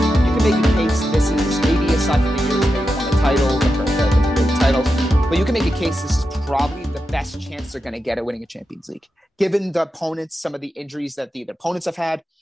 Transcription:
Already playing: analog synth bass D2, analog synth pad D3 F#3 A3 E4, soft synth lead D4, analog polysynth D4 F#4 A4 D5
0.02 synth arpeggio sound A5, closed hi-hat, tambourine
0.15 analog synth bass D2, soft synth lead B3, synth arpeggio sound D4, kick, closed hi-hat, tambourine
0.27 synth arpeggio sound A4, tambourine
0.39 analog synth bass D2, soft synth lead A3, synth arpeggio sound A5, open hi-hat
0.52 analog polysynth D4 F#4 A4 D5, synth arpeggio sound F#5, closed hi-hat, tambourine
0.64 analog synth bass D2, synth arpeggio sound D4, kick, snare, clap, closed hi-hat, tambourine
0.77 synth arpeggio sound F#5, tambourine
0.89 analog synth bass D2, synth arpeggio sound D4, open hi-hat
1.02 synth arpeggio sound A5, closed hi-hat, tambourine
1.14 analog synth bass G1, analog synth pad G3 B3 G4, synth arpeggio sound B3, soft synth lead D4, analog polysynth D4 G4 B4 D5, kick, closed hi-hat, tambourine
1.26 synth arpeggio sound G4, closed hi-hat, tambourine
1.39 analog synth bass G1, synth arpeggio sound B3, clap, open hi-hat
1.51 synth arpeggio sound B3, closed hi-hat, tambourine
1.63 analog synth bass B1, synth arpeggio sound B3, kick, snare, clap, closed hi-hat, tambourine
1.76 synth arpeggio sound D5, closed hi-hat, tambourine
1.88 analog synth bass B1, synth arpeggio sound B3, analog polysynth D4 G4 B4 D5, open hi-hat
2.01 synth arpeggio sound G5, closed hi-hat, tambourine
2.13 analog synth bass G1, synth arpeggio sound B3, soft synth lead B3, kick, closed hi-hat, tambourine
2.25 synth arpeggio sound G4, tambourine
2.38 analog synth bass G1, synth arpeggio sound G5, open hi-hat
2.50 synth arpeggio sound D5, closed hi-hat, tambourine
2.63 analog synth bass G1, synth arpeggio sound B3, kick, snare, clap, closed hi-hat, tambourine
2.75 synth arpeggio sound D5, tambourine
2.87 analog synth bass G1, synth arpeggio sound B3, soft synth lead D4, open hi-hat
3.00 synth arpeggio sound G5, closed hi-hat, tambourine
3.12 analog synth bass B1, synth arpeggio sound B3, analog polysynth D4 G4 B4 D5, kick, closed hi-hat, tambourine
3.25 synth arpeggio sound G4, snare, closed hi-hat, tambourine
3.37 analog synth bass B1, synth arpeggio sound B3, clap, open hi-hat
3.49 synth arpeggio sound B3, closed hi-hat, tambourine
3.62 analog synth bass G1, synth arpeggio sound B3, kick, snare, clap, closed hi-hat, tambourine
3.74 synth arpeggio sound D5, closed hi-hat, tambourine
3.87 analog synth bass G1, synth arpeggio sound B3, analog polysynth D4 G4 B4 D5, open hi-hat
3.99 synth arpeggio sound G5, kick, closed hi-hat, tambourine
4.12 analog synth bass D2, synth arpeggio sound B3, kick, closed hi-hat, tambourine
4.24 synth arpeggio sound G4, closed hi-hat, tambourine
4.36 analog synth bass D2, soft synth lead B3, synth arpeggio sound G5, open hi-hat
4.49 analog polysynth D4 G4 B4 D5, synth arpeggio sound D5, closed hi-hat, tambourine
4.61 analog synth bass D2, synth arpeggio sound B3, kick, snare, clap, closed hi-hat, tambourine
4.73 synth arpeggio sound D5, closed hi-hat, tambourine
4.86 analog synth bass D2, synth arpeggio sound B3, snare, open hi-hat
4.98 synth arpeggio sound G5, snare, closed hi-hat, tambourine
5.11 analog synth bass D2, synth arpeggio sound D4, analog polysynth D4 F#4 A4 D5, kick, closed hi-hat
5.23 synth arpeggio sound A4, closed hi-hat
5.35 analog synth bass D2, synth arpeggio sound D4, closed hi-hat
5.48 synth arpeggio sound D4, closed hi-hat
5.60 analog synth bass F#2, synth arpeggio sound D4, kick, snare, closed hi-hat
5.73 synth arpeggio sound F#5, closed hi-hat
5.85 analog synth bass F#2, synth arpeggio sound D4, analog polysynth D4 F#4 A4 D5, closed hi-hat
5.97 synth arpeggio sound A5, closed hi-hat
6.10 analog synth bass D2, synth arpeggio sound D4, kick, closed hi-hat
6.22 synth arpeggio sound A4
6.35 analog synth bass D2, synth arpeggio sound A5, closed hi-hat
6.47 synth arpeggio sound F#5, closed hi-hat
6.59 analog synth bass D2, synth arpeggio sound D4, kick, snare, closed hi-hat
6.72 synth arpeggio sound F#5
6.84 analog synth bass D2, synth arpeggio sound D4, closed hi-hat
6.97 synth arpeggio sound A5, closed hi-hat
7.09 analog synth bass F#2, synth arpeggio sound D4, kick, closed hi-hat
7.21 synth arpeggio sound A4, snare, closed hi-hat
7.34 analog synth bass F#2, synth arpeggio sound D4, closed hi-hat
7.46 synth arpeggio sound D4, closed hi-hat
7.59 analog synth bass D2, synth arpeggio sound D4, kick, snare, closed hi-hat
7.71 synth arpeggio sound F#5, closed hi-hat
7.83 analog synth bass D2, synth arpeggio sound D4, closed hi-hat
7.96 synth arpeggio sound A5, closed hi-hat
8.08 analog synth bass D2, synth arpeggio sound D4, kick, closed hi-hat
8.21 synth arpeggio sound A4
8.33 analog synth bass D2, synth arpeggio sound A5, closed hi-hat
8.45 synth arpeggio sound F#5, closed hi-hat
8.58 analog synth bass D2, synth arpeggio sound D4, kick, snare, closed hi-hat
8.70 synth arpeggio sound F#5
8.82 analog synth bass D2, synth arpeggio sound D4, closed hi-hat
8.95 synth arpeggio sound A5, closed hi-hat

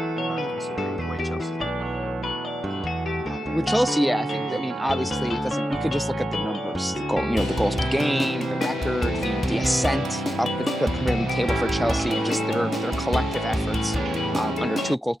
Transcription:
Already playing: clean electric guitar E2 E3 F#3 A3 D4 A4, picked electric bass E3
0.16 clean electric guitar B2 F#3 C#5
0.38 clean electric guitar B4
0.58 clean electric guitar A3
0.77 clean electric guitar E2 A4, picked electric bass G2
0.98 picked electric bass E2, clean electric guitar A3 B4
1.18 clean electric guitar E2 G4, picked electric bass E2
1.40 picked electric bass E3, clean electric guitar A3 B4
1.60 picked electric bass B1, clean electric guitar E3 D4 D5
1.80 clean electric guitar F#3 C#5
2.02 clean electric guitar A3
2.22 clean electric guitar B2 F#3 B4
2.45 clean electric guitar D5
2.63 picked electric bass G2, clean electric guitar A3 B4
2.84 picked electric bass E2, clean electric guitar E2 F#4
3.06 clean electric guitar A3 G4
3.26 picked electric bass D2, clean electric guitar D2 A4
3.46 picked electric bass D2, clean electric guitar C#4
3.67 picked electric bass D2, clean electric guitar D3 F#4 F#5
3.87 picked electric bass D3, clean electric guitar F#3 B4
4.09 clean electric guitar C#4 A4
4.29 clean electric guitar A2 F#3 C#5
4.49 clean electric guitar B4
4.70 clean electric guitar C#4
4.89 clean electric guitar D2 A4, picked electric bass F#2
5.10 picked electric bass D2, clean electric guitar C#4 B4
5.29 clean electric guitar D2 A4, picked electric bass D2
5.51 picked electric bass D3, clean electric guitar C#4 C#5
5.70 picked electric bass A1, clean electric guitar D3 F#4 D5
5.91 clean electric guitar F#3 C#5
6.14 clean electric guitar C#4
6.33 clean electric guitar A2 F#3 B4
6.55 clean electric guitar D5
6.75 picked electric bass F#2, clean electric guitar C#4 B4
6.95 picked electric bass D2, clean electric guitar D2 F#4
7.16 picked electric bass C#2, clean electric guitar C#4 G4
7.37 picked electric bass C2, overdriven electric guitar C3 E3 G3 C4 E4, clean electric guitar C3 B4, kick, crash
7.57 picked electric bass C2, overdriven electric guitar G3 C4 E4, kick, ride
7.77 picked electric bass C2, overdriven electric guitar C3 E3 G3 C4 E4, clean electric guitar E3 E4 G5, kick, ride
7.98 picked electric bass C3, overdriven electric guitar G3 C4 E4, clean electric guitar G3 C5, ride
8.20 clean electric guitar B4, snare, ride
8.40 clean electric guitar C3 G3 C5, snare, ride
8.60 overdriven electric guitar E3 G3 C4 E4, clean electric guitar B4, snare, ride
8.80 overdriven electric guitar G3 C4 E4, kick, ride
9.00 picked electric bass E2, overdriven electric guitar C3 E3 G3 C4 E4, clean electric guitar C3 A4, kick, ride
9.21 picked electric bass C2, overdriven electric guitar G3 C4 E4, clean electric guitar B3 B4, ride
9.41 picked electric bass C2, overdriven electric guitar C3 E3 G3 C4 E4, clean electric guitar C3 G4, kick, ride
9.62 picked electric bass C3, overdriven electric guitar G3 C4 E4, clean electric guitar B3 B4, kick, ride
9.82 picked electric bass G2, overdriven electric guitar C3 E3 G3 C4 E4, clean electric guitar E3 D4 D5, kick, snare, ride
9.93 clean electric guitar E4
10.03 clean electric guitar G3 C5, overdriven electric guitar G3 C4 E4, ride
10.26 snare, ride
10.44 clean electric guitar C3 G3 B4, ride
10.66 overdriven electric guitar E3 G3 C4 E4, clean electric guitar D5, snare, ride
10.86 picked electric bass E2, overdriven electric guitar G3 C4 E4, clean electric guitar B4, kick, ride
11.06 picked electric bass C2, clean electric guitar C3 F#4, overdriven electric guitar C3 E3 G3 C4 E4, kick, ride
11.26 overdriven electric guitar G3 C4 E4, clean electric guitar B3 G4, ride
11.46 picked electric bass A1, clean electric guitar A2 E3 G3 C#4 E4 G4, overdriven electric guitar A2 E3 G3, kick, ride
11.50 overdriven electric guitar C#4 E4
11.69 picked electric bass A1, overdriven electric guitar G3 C#4 E4, clean electric guitar C#4, kick, ride
11.88 picked electric bass A1, overdriven electric guitar A2 E3 G3 C#4 E4, clean electric guitar E3 D4 E5, kick, ride
11.99 clean electric guitar E4
12.09 picked electric bass A2, clean electric guitar G3 B4, overdriven electric guitar G3 C#4 E4, ride
12.30 clean electric guitar C#4 A4, snare, ride
12.51 clean electric guitar E2 G3 C#5, ride
12.72 overdriven electric guitar E3 G3 C#4 E4, clean electric guitar B4, snare, ride
12.92 overdriven electric guitar G3 C#4 E4, clean electric guitar C#4, kick, snare, ride
13.12 picked electric bass C#2, overdriven electric guitar A2 E3 G3 C#4 E4, clean electric guitar A2 A4, kick, ride
13.32 picked electric bass A1, overdriven electric guitar G3 C#4 E4, clean electric guitar C#4 B4, ride
13.52 picked electric bass A1, overdriven electric guitar A2 E3 G3 C#4 E4, clean electric guitar A2 G4, kick, ride
13.73 picked electric bass A2, overdriven electric guitar G3 C#4 E4, clean electric guitar C#4 B4, kick, ride
13.93 picked electric bass E2, overdriven electric guitar A2 E3 G3 C#4 E4, clean electric guitar E3 D4 C#5, kick, ride
14.06 clean electric guitar E4
14.14 overdriven electric guitar G3 C#4 E4, clean electric guitar B4, ride
14.19 clean electric guitar G3
14.35 clean electric guitar C#4, snare, ride
14.56 clean electric guitar E2 G3 A4, ride
14.76 overdriven electric guitar E3 G3 C#4 E4, clean electric guitar C#5, snare, ride

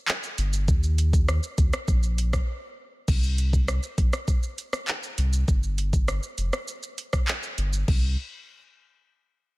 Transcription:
0.08 clap, shaker
0.23 shaker
0.38 sub bass G1, closed hi-hat, shaker
0.53 shaker
0.68 sub bass D#2, kick, shaker
0.83 shaker
0.98 closed hi-hat, shaker
1.13 kick, shaker
1.28 cross-stick, shaker
1.43 shaker
1.58 sub bass D2, kick, closed hi-hat, shaker
1.73 cross-stick, shaker
1.88 sub bass A#1, kick, shaker
2.03 shaker
2.18 closed hi-hat, shaker
2.33 kick, cross-stick, shaker
3.08 sub bass C2, kick, crash, shaker
3.23 shaker
3.38 closed hi-hat, shaker
3.53 kick, shaker
3.68 cross-stick, shaker
3.83 shaker
3.98 sub bass A#1, kick, closed hi-hat, shaker
4.13 cross-stick, shaker
4.28 kick, shaker
4.43 shaker
4.58 closed hi-hat, shaker
4.73 cross-stick, shaker
4.88 clap, shaker
5.03 shaker
5.18 sub bass C2, closed hi-hat, shaker
5.33 shaker
5.48 sub bass G1, kick, shaker
5.63 shaker
5.78 closed hi-hat, shaker
5.93 kick, shaker
6.08 cross-stick, shaker
6.23 shaker
6.38 sub bass F1, closed hi-hat, shaker
6.53 cross-stick, shaker
6.68 shaker
6.83 shaker
6.98 closed hi-hat, shaker
7.13 kick, cross-stick, shaker
7.28 clap, shaker
7.43 shaker
7.58 sub bass G1, closed hi-hat, shaker
7.73 shaker
7.88 sub bass C2, kick, crash

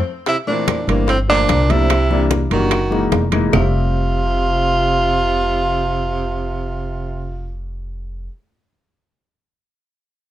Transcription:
0.26 baritone saxophone C3, tenor saxophone E4, high bongo, high conga, high timbale
0.47 baritone saxophone A#2, grand piano E3 A3 C4 D4, tenor saxophone D4, high conga
0.68 high bongo, high conga, high timbale, claves
0.87 upright bass G1, baritone saxophone G2, grand piano E3 A3 C4 D4, tenor saxophone A#3, high conga, high timbale
1.08 baritone saxophone A2, tenor saxophone C4, high bongo, high conga, high timbale
1.28 baritone saxophone A#2, grand piano F3 A3 A#3 D4, tenor saxophone D4, high conga
1.49 upright bass C2, high bongo, low bongo, high conga, high timbale, claves
1.68 baritone saxophone C3, grand piano F3 A3 A#3 D4, tenor saxophone E4, high conga, high timbale
1.90 high bongo, high conga, high timbale, claves
2.10 grand piano E3 G3 A#3 D4, high bongo, high conga
2.31 high bongo, high conga, high timbale
2.50 upright bass F#1, baritone saxophone D#3, grand piano E3 G3 A#3 D4, tenor saxophone F#4, high bongo, high conga, high timbale
2.71 high bongo, high conga, high timbale, claves
2.90 grand piano E3 G#3 A#3 D#4, high bongo, high conga
3.12 upright bass F1, high bongo, low bongo, high conga, high timbale, low timbale
3.32 grand piano E3 G#3 A#3 D#4, high conga, high timbale, claves
3.50 upright bass F1, baritone saxophone C3, grand piano G3 A3 C4, low bongo, low conga, low timbale, claves
3.54 tenor saxophone F4, grand piano E5

